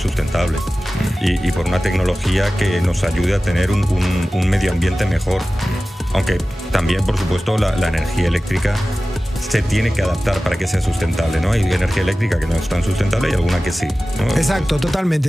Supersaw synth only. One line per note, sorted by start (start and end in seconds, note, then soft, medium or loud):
0.08 0.35 A3 medium
0.08 0.35 F#4 medium
0.08 0.35 G#4 medium
0.08 0.35 C#5 medium
0.08 0.35 E5 medium
0.38 0.75 A3 medium
0.38 0.75 F#4 medium
0.38 0.75 G#4 medium
0.38 0.75 C#5 medium
0.38 0.75 E5 medium
0.77 1.04 A3 loud
0.77 1.04 F#4 medium
0.77 1.04 G#4 medium
0.77 1.04 C#5 medium
0.77 1.04 E5 loud
1.36 1.57 A3 medium
1.36 1.57 F#4 medium
1.36 1.57 G#4 medium
1.36 1.57 C#5 medium
1.36 1.57 F#5 loud
1.66 1.93 A3 medium
1.66 1.93 F#4 medium
1.66 1.93 G#4 medium
1.66 1.93 C#5 medium
1.66 1.93 E5 medium
1.96 2.33 A3 medium
1.96 2.33 F#4 medium
1.96 2.33 G#4 medium
1.96 2.33 C#5 medium
1.96 2.33 E5 medium
2.35 2.62 A3 loud
2.35 2.62 F#4 medium
2.35 2.62 G#4 medium
2.35 2.62 C#5 medium
2.35 2.62 E5 loud
2.65 2.92 A3 medium
2.65 2.92 F#4 medium
2.65 2.92 G#4 medium
2.65 2.92 C#5 medium
2.65 2.92 E5 medium
2.94 3.03 A3 medium
2.94 3.03 F#4 medium
2.94 3.03 G#4 medium
2.94 3.03 C#5 medium
2.94 3.03 D#5 medium
3.04 3.21 B3 loud
3.04 3.21 F#4 medium
3.04 3.21 A4 medium
3.04 3.21 C#5 medium
3.04 3.21 G#5 loud
3.24 3.51 B3 medium
3.24 3.51 F#4 medium
3.24 3.51 A4 medium
3.24 3.51 C#5 medium
3.24 3.51 D#5 medium
3.53 3.91 B3 medium
3.53 3.91 F#4 medium
3.53 3.91 A4 medium
3.53 3.91 C#5 medium
3.53 3.91 D#5 medium
3.93 4.20 B3 loud
3.93 4.20 F#4 medium
3.93 4.20 A4 medium
3.93 4.20 C#5 medium
3.93 4.20 D#5 loud
4.52 4.73 B3 loud
4.52 4.73 F#4 medium
4.52 4.73 A4 medium
4.52 4.73 C#5 medium
4.52 4.73 F#5 loud
4.82 5.09 B3 medium
4.82 5.09 F#4 medium
4.82 5.09 A4 medium
4.82 5.09 C#5 medium
4.82 5.09 D#5 medium
5.11 5.49 B3 medium
5.11 5.49 F#4 medium
5.11 5.48 A4 medium
5.11 5.49 C#5 medium
5.11 5.49 D#5 medium
5.51 5.78 B3 loud
5.51 5.78 F#4 medium
5.51 5.78 A4 medium
5.51 5.78 C#5 medium
5.51 5.78 D#5 loud
6.10 6.31 B3 medium
6.10 6.31 F#4 medium
6.10 6.31 A4 medium
6.10 6.31 C#5 medium
6.10 6.31 F#5 loud
6.40 6.67 B3 medium
6.40 6.67 F#4 medium
6.40 6.67 G#4 medium
6.40 6.67 C#5 medium
6.40 6.67 E5 medium
6.69 7.06 B3 medium
6.69 7.06 F#4 medium
6.69 7.06 G#4 medium
6.69 7.06 C#5 medium
6.69 7.06 E5 medium
7.09 7.36 B3 loud
7.09 7.36 F#4 medium
7.09 7.36 G#4 medium
7.09 7.36 C#5 medium
7.09 7.36 E5 loud
7.68 7.88 B3 medium
7.68 7.88 F#4 medium
7.68 7.88 G#4 medium
7.68 7.88 C#5 medium
7.68 7.88 F#5 loud
7.98 8.25 B3 medium
7.98 8.25 F#4 medium
7.98 8.25 G#4 medium
7.98 8.25 C#5 medium
7.98 8.25 E5 medium
8.27 8.64 B3 medium
8.27 8.64 F#4 medium
8.27 8.64 G#4 medium
8.27 8.64 C#5 medium
8.27 8.64 E5 medium
8.67 8.94 B3 loud
8.67 8.94 F#4 medium
8.67 8.94 G#4 medium
8.67 8.94 C#5 medium
8.67 8.94 E5 loud
8.96 9.24 B3 medium
8.96 9.24 F#4 medium
8.96 9.24 G#4 medium
8.96 9.23 C#5 medium
8.96 9.23 E5 medium
9.26 9.34 B3 medium
9.26 9.34 F#4 medium
9.26 9.34 G#4 medium
9.26 9.34 C#5 medium
9.26 9.34 E5 medium
9.36 9.53 B3 loud
9.36 9.53 F#4 medium
9.36 9.53 G#4 medium
9.36 9.53 C#5 medium
9.36 9.53 G#5 loud
9.55 9.83 B3 medium
9.55 9.83 E4 medium
9.55 9.83 G#4 medium
9.55 9.83 C#5 medium
9.55 9.83 D#5 medium
9.85 10.22 B3 medium
9.85 10.22 E4 medium
9.85 10.22 G#4 medium
9.85 10.22 C#5 medium
9.85 10.22 D#5 medium
10.24 10.52 B3 loud
10.24 10.52 E4 medium
10.24 10.52 G#4 medium
10.24 10.52 C#5 medium
10.24 10.52 D#5 loud
10.84 11.04 B3 medium
10.84 11.04 E4 medium
10.84 11.04 G#4 medium
10.84 11.04 C#5 medium
10.84 11.04 E5 loud
11.13 11.41 B3 medium
11.13 11.41 E4 medium
11.13 11.41 G#4 medium
11.13 11.41 C#5 medium
11.13 11.41 D#5 medium
11.43 11.80 B3 medium
11.43 11.80 E4 medium
11.43 11.80 G#4 medium
11.43 11.80 C#5 medium
11.43 11.80 D#5 medium
11.82 12.10 B3 loud
11.82 12.10 E4 medium
11.82 12.10 G#4 medium
11.82 12.09 C#5 medium
11.82 12.10 D#5 loud
12.42 12.62 A3 medium
12.42 12.62 F#4 medium
12.42 12.62 G#4 medium
12.42 12.62 C#5 medium
12.42 12.62 F#5 loud
12.71 12.98 A3 medium
12.71 12.98 F#4 medium
12.71 12.98 G#4 medium
12.71 12.98 C#5 medium
12.71 12.98 E5 medium
13.01 13.38 A3 medium
13.01 13.38 F#4 medium
13.01 13.38 G#4 medium
13.01 13.38 C#5 medium
13.01 13.38 E5 medium
13.40 13.68 A3 loud
13.40 13.68 F#4 medium
13.40 13.68 G#4 medium
13.40 13.68 C#5 medium
13.40 13.68 E5 loud
13.99 14.20 A3 loud
13.99 14.20 F#4 medium
13.99 14.20 G#4 medium
13.99 14.20 C#5 medium
13.99 14.20 F#5 loud
14.29 14.56 A3 medium
14.29 14.56 F#4 medium
14.29 14.56 G#4 medium
14.29 14.56 C#5 medium
14.29 14.56 E5 medium
14.59 14.96 A3 medium
14.59 14.96 F#4 medium
14.59 14.96 G#4 medium
14.59 14.96 C#5 medium
14.59 14.96 E5 medium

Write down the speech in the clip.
sustentable y, y por una tecnología que nos ayude a tener un, un- un medio ambiente mejor. Aunque también, por supuesto, la, la energía eléctrica se tiene que adaptar para que sea sustentable, ¿no? Hay energía eléctrica que no es tan sustentable y alguna que sí. ¿no? Exacto, totalmente.